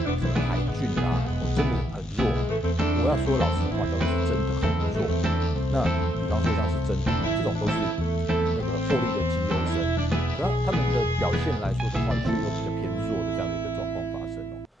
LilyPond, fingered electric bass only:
\new Staff \with { instrumentName = "Fingered electric bass" } { \clef bass \time 4/4 \key a \minor \tempo 4 = 197 e,,8 b,,4. gis,,4 b,,4 | e,,8 b,,4. gis,,4 b,,4 | a,,8 e,4. c,4 e,4 | a,,8 e,4. c,4 e,4 |
a,,8 e,4. c,4 e,4 | a,,8 e,4. c,4 e,,8 gis,,8 | a,,2 e,4 e,4 | a,,2 e,4 e,4 |
e,,2 b,,4 b,,4 | e,,2 b,,4 b,,4 | a,,1~ | a,,1 | }